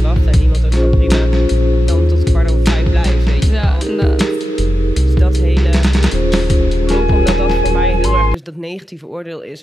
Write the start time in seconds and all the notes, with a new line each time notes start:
Already playing: A#1 D#4 F4 G#4 C5
0.16 kick
0.34 kick, closed hi-hat
0.55 closed hi-hat
0.71 C#4 F4 G#4 C5, snare, closed hi-hat
0.90 C#4, kick
0.96 G#4 C5
1.10 snare, closed hi-hat
1.33 snare
1.49 A#1, closed hi-hat
1.88 D#2, closed hi-hat
2.27 A#1, kick, closed hi-hat
2.48 closed hi-hat
2.66 snare, closed hi-hat
2.86 kick
3.04 snare, closed hi-hat
3.27 snare
3.42 kick, closed hi-hat
3.63 kick
3.80 D#4 G4 G#4, closed hi-hat
3.84 A#4
3.99 D#4 G4, kick
4.04 G#4 A#4
4.19 snare, closed hi-hat
4.41 closed hi-hat
4.58 F1, closed hi-hat
4.96 C2, closed hi-hat
5.17 kick
5.35 closed hi-hat
5.57 snare
5.73 snare, closed hi-hat
5.83 snare, closed hi-hat
5.93 snare, closed hi-hat
6.03 snare, closed hi-hat
6.10 D#1 C#4 F4 G#4, closed hi-hat
6.14 C5
6.32 snare, open hi-hat
6.50 kick, closed hi-hat
6.71 closed hi-hat
6.87 C#4 F4 G#4 A#4 G#5, snare, closed hi-hat
7.06 C#4 F4, kick
7.12 G#4 A#4
7.27 snare, closed hi-hat
7.50 snare
7.65 D#1, closed hi-hat
8.04 G#1 C6, closed hi-hat